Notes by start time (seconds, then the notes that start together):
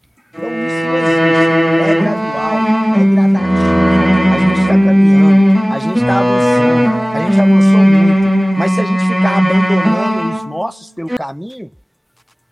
0.38 E3
2.00 A3
2.94 G3
3.38 E2 F#3
4.69 G3
5.55 A3
5.97 B2 B3
6.85 A3
7.28 G3
8.56 F#3
9.85 A3
11.11 B3